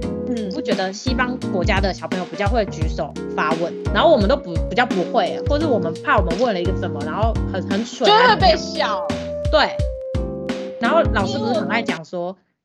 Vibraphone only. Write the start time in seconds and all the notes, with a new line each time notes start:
Already playing: B4
3.18 G#4
3.88 D#5
4.22 C#5
5.27 B4
5.62 A#4
8.06 C5
8.35 D#5
8.40 E5
8.76 D5
9.80 C5
11.20 C#5